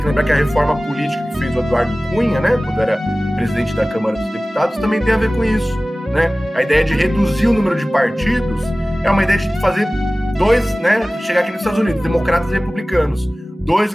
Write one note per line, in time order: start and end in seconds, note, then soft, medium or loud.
0.04 0.68 G#1 loud
0.04 1.22 D#3 medium
0.04 1.23 G#3 medium
0.04 1.23 A#3 medium
0.04 1.24 C4 medium
0.04 0.50 D#5 loud
0.09 0.14 F#4 medium
0.15 1.28 G4 medium
0.49 1.34 F5 loud
0.73 0.80 E1 soft
1.32 2.16 E1 medium
1.32 2.13 D#3 medium
1.32 2.11 E3 medium
1.32 2.12 G#3 medium
1.32 2.12 B3 medium
1.32 2.15 E5 loud
1.36 2.13 F#4 medium
2.15 3.04 E3 medium
2.15 3.05 G#3 medium
2.15 2.65 D#5 loud
2.20 2.82 F#1 medium
2.20 3.06 D#3 medium
2.20 3.05 B3 medium
2.20 3.07 F#4 medium
2.63 3.48 F#5 loud
3.03 3.87 G1 medium
3.03 4.61 G3 medium
3.03 4.62 A3 medium
3.03 4.62 B3 medium
3.03 4.63 D4 medium
3.08 4.64 F#4 medium
3.48 4.11 E5 loud
4.15 4.23 A1 soft
4.15 4.78 E5 loud
4.75 4.86 A1 soft
4.75 5.18 G3 medium
4.75 5.19 A3 medium
4.75 5.19 B3 medium
4.75 5.20 D4 medium
4.75 5.00 D5 medium
4.80 5.21 F#4 medium
5.00 5.18 A1 medium
5.00 6.07 B4 medium
5.18 5.41 B1 medium
5.18 6.75 D#3 medium
5.18 6.76 F#3 medium
5.18 6.77 B3 medium
5.18 6.77 C#4 medium
5.22 5.28 F4 medium
5.29 6.81 F#4 medium
5.44 5.83 F#1 medium
6.05 6.45 B1 medium
6.05 6.90 C#5 medium
6.73 6.90 F#1 medium
6.89 7.54 G#1 medium
6.89 8.07 D#3 medium
6.89 8.08 G#3 medium
6.89 8.09 A#3 medium
6.89 8.09 C4 medium
6.89 8.21 C5 loud
6.94 7.00 F4 medium
7.00 8.13 G4 medium
7.58 7.66 E1 soft
8.17 9.02 E1 medium
8.17 8.99 D#3 medium
8.17 8.97 E3 medium
8.17 8.97 G#3 medium
8.17 8.98 B3 medium
8.17 8.64 B4 medium
8.22 8.28 F4 medium
8.29 9.03 F#4 medium
8.63 9.48 E5 medium
9.04 9.68 F#1 medium
9.04 9.92 D#3 soft
9.04 9.90 E3 medium
9.04 9.91 G#3 medium
9.04 9.90 B3 soft
9.08 9.92 F#4 medium
9.49 10.30 F#5 loud
9.89 10.73 G1 medium
9.89 11.47 G3 medium
9.89 11.47 A3 medium
9.89 11.48 B3 medium
9.89 11.49 D4 medium
9.94 11.49 F#4 medium
10.35 10.97 E5 loud
11.01 11.09 A1 soft
11.01 11.64 E5 loud
11.61 11.73 A1 soft
11.61 12.04 G3 medium
11.61 12.05 A3 medium
11.61 12.05 B3 medium
11.61 12.06 D4 medium
11.61 11.88 D5 medium
11.66 12.07 A4 medium
11.86 12.04 A1 medium
11.86 13.34 B4 medium
12.04 12.27 B1 medium
12.04 13.61 D#3 medium
12.04 13.62 F#3 medium
12.04 13.63 B3 medium
12.04 13.63 C#4 medium
12.09 13.64 F#4 medium
12.30 12.68 F#1 medium
12.92 13.30 B1 medium
13.59 13.72 F#1 medium